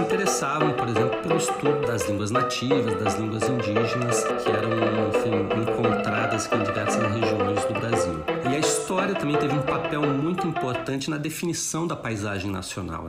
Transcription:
Already playing: A2 G4 F#5
0.11 A4
0.26 B2 G4 E5
0.60 B2 F#4 D5
0.78 G4
0.96 A2 A4 C5
1.13 E4
1.30 G2 F#4 B4
1.48 G4
1.65 A2 A4
1.83 B4
2.01 C5
2.35 B2 D#5
2.71 F#2 B4
2.88 A4
3.06 G2 G4 E5
3.42 A2 D5
3.59 C5
3.76 F#2 A4 D5
3.84 E5
3.93 D5
4.01 E5
4.09 A2 D5
4.17 E5
4.26 B2 D5
4.46 A2 F#4 C5
4.54 D5
4.63 C5
4.71 D5
4.78 G2 C5
4.82 E4
4.87 D5
4.95 A2 C5
5.14 B2 D4 B4
5.32 F#2
5.51 G2 E4
5.67 A2
5.84 G#2 B3 E5
5.92 F5
5.99 E5
6.08 F5
6.15 C3 D4 E5
6.24 F5
6.32 E4 E5
6.52 B2 D4 D5
6.61 E5
6.69 D5
6.77 E5
6.86 G#2 C4 D5
6.94 E5
7.01 D4 D5
7.22 A2 E4 C5
7.40 B3
7.57 C3 C4
7.75 D4
7.93 F3 C4 A4
8.28 E3 E4
8.45 F4
8.63 D3 E4 B4
8.98 C3 D4
9.16 E4
9.34 D3 F4 A4
9.50 C4
9.68 E3 D4
9.85 E4
10.03 C3 A4 E5
10.38 G4
10.56 F4
10.75 E4

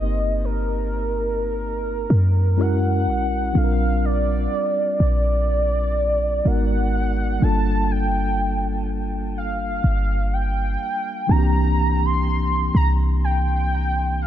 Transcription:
Already playing: G1 A#3 C4 D#4 G4 A#4 D#5
0.45 A#4
2.10 F#2
2.57 G#3 C#4 E4 F#4 A#4 F#5
3.07 A#1
3.53 A#1 G3 C4 D4 F4
3.57 A4 F5
3.64 A#4
4.05 D5
5.00 A#1 D5
6.44 G#1 G#3 B3 D#4 F#4 A#4 F#5
7.40 G1 G3 A#3 D4 F4 A5
7.45 A4
7.91 G5
9.37 F5
9.84 G1
10.33 G5
11.27 C2 E3 A#3 C4 D4 A#5
11.32 F#4
11.38 G4
12.06 C6
12.75 C2 A#5
13.24 G5
14.21 F5

